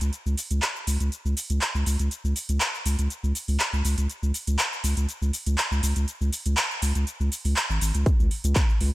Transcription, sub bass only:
0.01 C#2
0.26 C#2
0.51 C#2
0.87 C#2
1.00 C#2
1.25 C#2
1.50 C#2
1.75 C#2
1.86 C#2
1.99 C#2
2.24 C#2
2.49 C#2
2.85 C#2
2.99 C#2
3.23 C#2
3.48 C#2
3.73 C#2
3.85 C#2
3.98 C#2
4.23 C#2
4.47 C#2
4.84 C#2
4.97 C#2
5.22 C#2
5.46 C#2
5.71 C#2
5.83 C#2
5.96 C#2
6.21 C#2
6.46 C#2
6.82 C#2
6.95 C#2
7.20 C#2
7.45 C#2
7.70 G#1
7.81 G#1
7.95 C#2
8.19 C#2
8.44 C#2
8.81 C#2

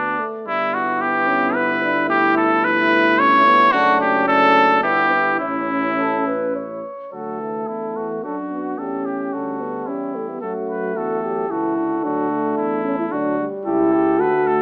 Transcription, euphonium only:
Already playing: B3
0.19 A3
0.46 G3
1.01 B3
1.28 C#4
1.55 B3
1.82 D4
2.10 E4
2.65 E4
3.19 C#4
3.47 B3
3.74 C#4
4.84 B3
5.13 E4
5.41 C#4
7.13 A3
8.24 D4
8.79 C#4
9.61 B3
9.88 C#4
10.15 A3
10.29 B3
10.42 A3
11.49 E4
12.04 D4
12.85 C#4
12.99 E4
13.11 D4
13.66 E4
14.20 F#4

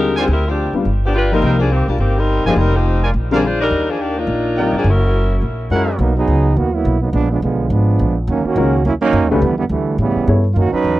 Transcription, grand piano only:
Already playing: D3 G3 C4 F4
0.74 G3 B3 D4 F4
1.32 F3 A#3 D#4 A#4
1.44 F3 A#3 D#4 G4
2.47 F3 A#3 D#4 G4
3.31 D3 G3 C4 F4
4.59 G3 C4 F4 A#4
5.71 G#3 C#4 F#4 A#4
8.57 G#3 C#4 F#4 A#4
9.31 A3 D4 G4 B4
10.28 B3 E4 A4 C#5

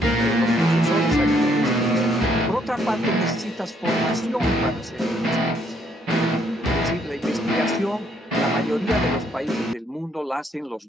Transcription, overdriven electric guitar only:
0.02 A#2 A#3
0.57 E2 E3
0.85 E3 E4
1.11 D3 D4
1.66 B2 B3
2.20 E2 B2 E3 G#3 B3 E4
3.04 E2 B2 E3 G#3 B3 E4
3.85 E2 B2 E3 G#3 B3 E4
4.40 E2 B2 E3 G#3 B3 E4
5.25 E2 B2 E3 G#3 B3 E4
6.08 E2 B2 E3 G#3 B3 E4
6.64 E2 B2 E3 G#3 B3
6.68 E4
7.48 E2 B2 E3 G#3 B3 E4
8.32 E2 B2 E3 G#3 B3 E4
8.88 E2 B2 E3 G#3 B3 E4

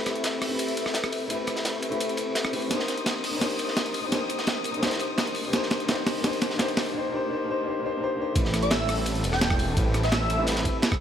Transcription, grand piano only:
Already playing: A3 C4 E4 G4 B4
0.47 A3 C4 E4
0.52 G4 B4
1.27 A3 C4 E4
1.31 G4 B4
1.90 A3 C4 E4 G4 B4
2.52 A3 C4 E4 G4 B4
2.68 A#3 D4 D#4
2.73 G4 C5
3.30 A#3 D4 D#4
3.35 A#3 G4 C5
3.40 D4 D#4 G4
3.45 C5
4.00 A#3 D4 D#4
4.05 A#3 G4 C5
4.10 D4 D#4 G4
4.15 C5
4.71 A#3 D4 D#4
4.76 A#3 G4 C5
4.81 D4 D#4 G4
4.86 C5
5.41 A#3 D4 D#4
5.46 G4 C5
5.50 A#3 D4 D#4
5.55 G4 C5
5.85 A#3 D4 D#4
5.90 G4 C5
6.21 A#3 D4 D#4
6.25 G4 C5
6.56 A#3 D4 D#4
6.61 G4 C5
6.91 A#3 D4 D#4
6.96 G4 C5
7.09 A#3 D4 D#4
7.14 G4 C5
7.27 A#3 D4 D#4
7.31 G4 C5
7.44 A#3 D4 D#4
7.49 G4 C5
7.62 A#3 D4 D#4
7.67 G4 C5
7.80 A#3 D4 D#4
7.84 G4 C5
7.97 A#3 D4 D#4
8.02 G4 C5
8.15 A#3 D4 D#4
8.20 G4 C5
8.33 A3 C4 E4
8.37 G4 B4
8.94 A3 C4 E4
8.99 G4 B4
9.74 A3 C4 E4
9.79 G4 B4
10.37 A3 C4 E4 G4 B4
10.62 A3 C4 E4
10.67 G4 B4

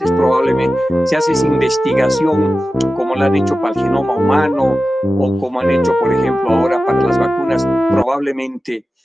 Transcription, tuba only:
0.04 F2
0.47 C2
0.89 F2
1.30 C2
1.89 C2
2.33 G2
2.74 C2
3.17 G2
3.75 C2
4.18 G2
4.60 C2
5.04 G2
5.62 F2
6.05 C2
6.48 F2
6.90 C2
7.49 C2
7.90 G2

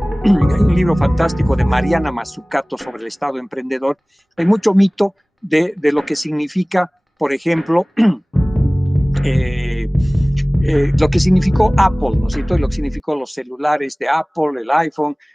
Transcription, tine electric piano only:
Already playing: E3 B3 E4 B4
0.39 D#3 F#3 B3 F#4
0.44 B4
8.33 C#3 F#3 A3 F#4
8.39 A4
11.32 C#3 F#3 A3 F#4 A4
11.51 E3 G#3 B3 G#4
11.56 B4

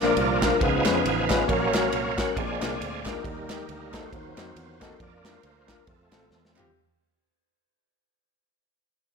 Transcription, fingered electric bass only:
Already playing: A#1
0.17 C2
0.61 C#2
0.86 F2
1.05 A1
1.49 A#1
1.93 C2
2.37 A#1
2.62 C2
2.81 D2
3.24 D#2
3.69 D2
4.13 D#2
4.38 F2
4.56 E2
5.00 F2
5.43 D2
5.87 F2
6.12 A1
6.30 E2

